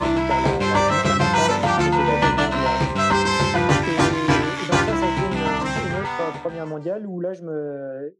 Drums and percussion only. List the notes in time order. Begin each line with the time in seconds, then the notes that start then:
0.01 short guiro, maracas
0.16 high conga, low agogo, long guiro, maracas
0.31 high conga, low agogo, maracas
0.45 high conga, low timbale, short guiro, maracas
0.60 high conga, low agogo, short guiro, maracas
0.75 high conga, low conga, low agogo, long guiro, maracas
0.90 high conga, maracas
1.04 high conga, low timbale, low agogo, short guiro, maracas
1.19 high conga, short guiro, maracas
1.34 high conga, low agogo, long guiro, maracas
1.49 high conga, maracas
1.63 high conga, low timbale, low agogo, short guiro, maracas
1.78 high conga, short guiro, maracas
1.92 high conga, low agogo, long guiro, maracas
2.07 high conga, low agogo, maracas
2.22 high conga, low timbale, low agogo, short guiro, maracas
2.37 short guiro, maracas
2.51 high conga, low agogo, long guiro, maracas
2.66 high conga, low agogo, maracas
2.80 high conga, low timbale, short guiro, maracas
2.95 high conga, low agogo, short guiro, maracas
3.10 high conga, low conga, low agogo, long guiro, maracas
3.25 high conga, low conga
3.39 high conga, low timbale, low agogo, short guiro, maracas
3.54 high conga, short guiro, maracas
3.69 high conga, high timbale, long guiro, maracas
3.98 high conga, high timbale, long guiro, maracas
4.28 high conga, high timbale, long guiro, maracas
4.72 high conga, high timbale, maracas
4.87 high conga, low agogo, long guiro, maracas
5.02 high conga, low agogo, maracas
5.16 high conga, low timbale, short guiro, maracas
5.31 high conga, low agogo, short guiro, maracas
5.45 high conga, low conga, low agogo, long guiro, maracas
5.60 high conga, low conga, maracas
5.75 high conga, low timbale, low agogo, short guiro, maracas
5.90 high conga, short guiro, maracas
6.05 high conga, low agogo, long guiro, maracas
6.19 high conga, maracas
6.34 high conga, low timbale, low agogo, short guiro, maracas
6.49 short guiro, maracas
6.63 high conga, low agogo, maracas
6.78 high conga, low agogo, maracas
6.92 high conga, low timbale, low agogo, short guiro, maracas
7.08 short guiro, maracas